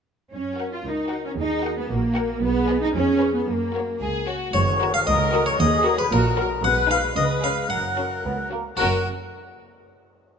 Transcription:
0.33 0.74 F#2 soft
0.33 0.69 C#4 medium
0.33 0.70 C#4 soft
0.59 0.78 F#4 soft
0.59 0.78 A#4 soft
0.59 0.79 F#5 soft
0.73 0.78 F4 soft
0.73 0.86 F4 medium
0.85 1.26 C#2 soft
0.85 1.24 D#4 soft
0.85 1.25 D#4 medium
0.85 1.34 A#4 medium
1.10 1.30 F#4 soft
1.10 1.30 A#4 soft
1.10 1.31 F#5 medium
1.25 1.30 C#4 soft
1.25 1.31 C#4 medium
1.37 1.78 D#2 medium
1.37 1.76 D#4 medium
1.37 1.89 G#4 medium
1.63 1.83 F#4 medium
1.63 1.82 A#4 medium
1.63 1.84 F#5 medium
1.77 1.82 B3 medium
1.77 1.90 B3 medium
1.89 2.31 A#1 medium
1.89 2.42 A#3 medium
1.89 2.41 A#3 medium
1.89 2.02 F#4 medium
2.16 2.35 F#4 medium
2.16 2.28 A#4 medium
2.16 2.36 A#4 medium
2.16 2.35 F#5 medium
2.42 2.83 B1 medium
2.42 2.81 B3 medium
2.42 2.93 G#4 medium
2.68 2.88 G#4 medium
2.68 2.88 B4 medium
2.68 2.88 D#5 medium
2.82 2.94 D#4 medium
2.82 2.88 D#4 medium
2.94 3.36 F2 medium
2.94 3.34 C#4 medium
2.94 3.47 G#4 medium
3.19 3.40 G#4 medium
3.19 3.40 B4 medium
3.19 3.41 C#5 medium
3.34 3.39 B3 medium
3.34 3.48 B3 medium
3.47 3.90 F#2 medium
3.47 4.00 A#3 soft
3.47 4.01 A#3 medium
3.47 4.26 A#4 soft
3.74 3.94 F#4 soft
3.74 3.94 A#4 soft
3.74 3.95 C#5 soft
4.01 4.43 C#2 medium
4.01 4.26 G#4 medium
4.27 4.54 F#4 soft
4.27 4.48 C#5 soft
4.53 4.96 F#1 medium
4.53 4.96 F#2 loud
4.53 4.91 C#5 medium
4.53 4.91 C#6 loud
4.53 tam-tam medium
4.80 4.90 F#3 medium
4.80 5.00 F#4 medium
4.80 4.90 A#4 medium
4.80 5.00 A#4 medium
4.80 5.01 A#4 medium
4.94 5.06 F5 medium
4.94 5.00 F5 medium
4.94 5.01 F6 medium
5.07 5.49 C#2 medium
5.07 5.56 A#4 medium
5.07 5.45 D#5 medium
5.07 5.44 D#5 medium
5.07 5.46 D#6 medium
5.32 5.43 F#3 medium
5.32 5.52 F#4 medium
5.32 5.52 A#4 medium
5.32 5.43 A#4 medium
5.32 5.53 A#4 medium
5.46 5.61 C#5 medium
5.46 5.58 C#5 medium
5.46 5.60 C#6 medium
5.59 6.01 D#2 medium
5.59 6.11 G#4 medium
5.59 5.98 D#5 medium
5.59 5.96 D#5 loud
5.59 5.98 D#6 loud
5.84 5.96 F#3 medium
5.84 6.04 F#4 medium
5.84 6.04 A#4 medium
5.84 5.95 A#4 medium
5.84 6.05 A#4 medium
5.98 6.04 B4 medium
5.98 6.11 B4 medium
5.98 6.12 B5 medium
6.11 6.53 A#1 medium
6.11 6.53 A#2 medium
6.11 6.38 F#4 medium
6.11 6.63 A#4 medium
6.11 6.61 A#4 medium
6.11 6.64 A#5 medium
6.37 6.47 F#3 medium
6.37 6.57 F#4 medium
6.37 6.47 A#4 medium
6.37 6.57 A#4 medium
6.37 6.46 A#4 medium
6.37 6.58 A#4 medium
6.64 7.06 B1 medium
6.64 7.06 B2 medium
6.64 7.13 G#3 medium
6.64 7.13 B4 medium
6.64 7.16 B4 medium
6.64 6.89 F#5 medium
6.64 6.76 F#5 medium
6.64 6.90 F#6 loud
6.89 7.09 D#4 medium
6.89 7.09 G#4 medium
6.89 7.11 B4 medium
6.89 7.15 F5 medium
6.89 7.03 F5 medium
6.89 6.97 F6 medium
7.16 7.59 C#2 medium
7.16 7.59 C#3 medium
7.16 7.69 G#3 medium
7.16 7.69 B4 medium
7.16 7.70 B4 medium
7.16 7.41 D#5 medium
7.16 7.29 D#5 medium
7.16 7.23 D#6 medium
7.43 7.64 C#4 medium
7.43 7.64 G#4 medium
7.43 7.65 B4 medium
7.43 7.69 F5 medium
7.43 7.70 F5 medium
7.43 7.70 F6 medium
7.70 8.13 F#1 medium
7.70 8.13 F#2 medium
7.70 8.49 F#3 soft
7.70 8.49 A#4 soft
7.70 8.50 A#4 soft
7.70 8.47 F#5 medium
7.70 8.51 F#5 medium
7.70 8.51 F#6 medium
7.97 8.17 C#4 soft
7.97 8.18 F#4 soft
7.97 8.19 A#4 soft
8.24 8.67 C#2 soft
8.24 8.67 C#2 medium
8.24 8.38 B3 medium
8.51 8.64 A#3 soft
8.51 8.71 C#4 soft
8.51 8.71 F#4 soft
8.51 8.72 A#4 soft
8.77 9.07 F#1 medium
8.77 9.07 F#2 medium
8.77 8.99 F#3 soft
8.77 9.07 C#4 soft
8.77 9.07 F#4 medium
8.77 9.00 F#4 medium
8.77 9.08 F#4 soft
8.77 9.07 A#4 medium
8.77 9.00 A#4 soft
8.77 9.07 F#6 medium

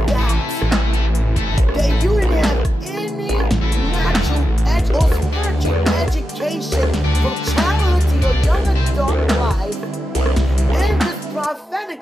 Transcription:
0.00 1.54 C3 medium
0.00 1.54 E3 medium
0.00 8.39 A3 medium
0.00 4.97 E4 medium
0.08 0.17 A1 medium
0.08 snare medium
0.08 closed hi-hat medium
0.18 0.38 A1 loud
0.18 0.91 A3 medium
0.18 0.91 E4 medium
0.18 0.91 A4 loud
0.29 closed hi-hat medium
0.51 closed hi-hat medium
0.62 1.46 A1 loud
0.62 cross-stick soft
0.72 snare loud
0.72 clap medium
0.72 closed hi-hat medium
0.93 1.04 A3 loud
0.93 1.04 E4 medium
0.93 1.04 A4 loud
0.93 closed hi-hat medium
1.15 closed hi-hat medium
1.36 1.46 A3 medium
1.36 1.46 E4 medium
1.36 1.46 A4 loud
1.36 kick medium
1.36 closed hi-hat medium
1.47 1.56 G1 loud
1.47 1.57 A3 medium
1.47 1.56 E4 medium
1.47 1.57 A4 loud
1.58 1.78 A1 loud
1.58 4.97 C#3 medium
1.58 4.97 E3 medium
1.58 kick loud
1.58 closed hi-hat medium
1.69 cross-stick medium
1.79 2.20 A1 loud
1.79 closed hi-hat medium
1.90 2.00 A3 medium
1.90 2.00 E4 medium
1.90 2.00 A4 medium
2.01 closed hi-hat medium
2.22 2.63 A#1 loud
2.22 closed hi-hat medium
2.33 cross-stick medium
2.44 snare loud
2.44 clap medium
2.44 closed hi-hat medium
2.65 kick medium
2.65 cross-stick medium
2.65 closed hi-hat medium
2.86 closed hi-hat medium
2.97 cross-stick medium
3.08 closed hi-hat soft
3.29 3.49 A1 loud
3.29 closed hi-hat medium
3.40 cross-stick medium
3.51 3.60 A1 loud
3.51 snare medium
3.51 closed hi-hat medium
3.61 3.81 A1 loud
3.61 4.34 A3 medium
3.61 4.34 E4 medium
3.61 4.34 A4 loud
3.72 closed hi-hat medium
3.83 4.24 E1 medium
3.93 closed hi-hat medium
4.04 cross-stick medium
4.15 snare loud
4.15 clap medium
4.15 closed hi-hat medium
4.26 4.46 C#2 medium
4.36 closed hi-hat medium
4.47 4.88 A1 loud
4.58 closed hi-hat medium
4.79 kick medium
4.79 closed hi-hat soft
4.90 4.99 A#1 loud
5.01 5.20 D2 loud
5.01 8.40 D3 medium
5.01 11.46 G3 medium
5.01 8.40 G4 medium
5.01 kick loud
5.01 closed hi-hat medium
5.01 ride medium
5.12 cross-stick medium
5.22 5.63 D2 loud
5.22 closed hi-hat medium
5.33 5.43 D4 medium
5.33 5.43 A4 medium
5.33 5.43 D5 loud
5.43 closed hi-hat medium
5.43 ride soft
5.65 6.06 E2 loud
5.65 closed hi-hat soft
5.76 cross-stick medium
5.86 snare loud
5.86 clap medium
5.86 closed hi-hat medium
5.86 ride medium
6.08 kick medium
6.08 cross-stick medium
6.08 closed hi-hat medium
6.29 closed hi-hat medium
6.29 ride soft
6.40 cross-stick medium
6.51 closed hi-hat soft
6.72 6.92 D2 loud
6.72 closed hi-hat medium
6.72 ride medium
6.83 cross-stick medium
6.93 7.03 D2 loud
6.93 snare medium
6.93 closed hi-hat medium
7.04 7.24 D2 loud
7.04 7.77 D4 medium
7.04 7.77 A4 medium
7.04 7.77 D5 loud
7.15 closed hi-hat medium
7.15 ride soft
7.36 closed hi-hat soft
7.47 8.31 D2 loud
7.47 cross-stick medium
7.58 snare loud
7.58 clap medium
7.58 closed hi-hat medium
7.58 ride medium
7.79 7.90 D4 medium
7.79 7.90 A4 medium
7.79 7.90 D5 loud
7.79 closed hi-hat medium
8.01 closed hi-hat medium
8.01 ride soft
8.22 8.31 D4 medium
8.22 8.31 A4 medium
8.22 8.31 D5 loud
8.22 kick medium
8.22 closed hi-hat medium
8.33 8.42 C2 loud
8.33 8.42 D4 medium
8.33 8.42 A4 loud
8.33 8.42 D5 loud
8.43 8.63 C2 loud
8.43 11.46 D3 medium
8.43 11.46 C4 medium
8.43 11.46 E4 medium
8.43 kick loud
8.43 closed hi-hat medium
8.43 ride medium
8.54 cross-stick medium
8.65 9.06 C2 medium
8.65 closed hi-hat medium
8.76 8.86 C4 medium
8.76 8.86 G4 medium
8.76 8.86 C5 medium
8.86 closed hi-hat medium
8.86 ride medium
9.08 9.49 D2 loud
9.08 closed hi-hat medium
9.19 cross-stick medium
9.29 snare loud
9.29 clap medium
9.29 closed hi-hat medium
9.29 ride medium
9.51 kick medium
9.51 cross-stick medium
9.51 closed hi-hat medium
9.72 closed hi-hat medium
9.72 ride soft
9.83 cross-stick medium
9.94 closed hi-hat medium
10.15 10.35 C2 loud
10.15 closed hi-hat medium
10.15 ride medium
10.26 cross-stick medium
10.36 10.46 C2 loud
10.36 snare medium
10.36 closed hi-hat medium
10.47 10.67 C2 loud
10.58 closed hi-hat medium
10.58 ride soft
10.69 10.88 C2 medium
10.79 closed hi-hat medium
10.90 11.01 D2 loud
10.90 cross-stick soft
11.01 snare loud
11.01 clap medium
11.01 closed hi-hat medium
11.01 ride medium
11.22 closed hi-hat medium

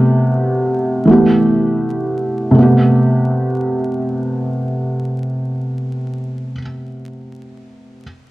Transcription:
0.00 1.04 C3 medium
0.00 1.04 A3 medium
0.00 1.06 B3 medium
0.00 1.06 G4 medium
1.05 2.52 E3 medium
1.05 2.53 A3 medium
1.09 2.54 B3 medium
1.09 2.55 G4 medium
2.51 6.51 C3 medium
2.51 6.54 A3 medium
2.58 6.58 B3 medium
2.58 6.62 G4 medium

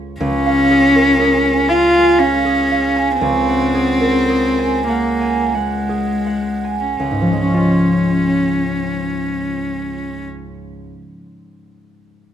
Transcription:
0.00 0.19 C#2 soft
0.00 0.69 G#4 soft
0.00 0.45 F5 soft
0.00 1.02 C#6 soft
0.20 3.20 C#2 soft
0.20 1.70 C#4 medium
0.46 1.69 F5 soft
0.71 1.19 G#4 soft
0.95 1.37 A#4 soft
1.21 2.44 G#4 soft
1.45 1.92 G#5 soft
1.68 2.20 F4 medium
1.68 2.18 F5 soft
1.94 2.95 G#5 soft
2.18 3.19 C#4 medium
2.18 2.70 F5 soft
2.45 3.73 G#4 soft
2.71 3.26 F5 soft
2.96 4.57 G#5 soft
3.20 6.98 C#2 soft
3.20 4.85 C4 medium
3.48 4.88 F#5 soft
3.74 4.28 G#4 soft
4.01 4.50 A#4 soft
4.29 5.88 G#4 soft
4.59 5.20 G#5 soft
4.88 5.56 A#3 soft
4.88 5.54 F#5 soft
5.21 6.63 G#5 soft
5.54 6.96 G#3 soft
5.54 6.25 F#5 soft
5.89 9.79 G#4 soft
6.26 7.05 F#5 soft
6.64 10.54 G#5 soft
6.96 10.90 C#2 soft
6.96 10.22 C#4 soft
7.11 11.01 G#2 soft
7.22 11.04 F3 soft
7.32 10.77 G#3 soft
7.43 10.69 C#4 soft
7.54 10.79 F4 soft

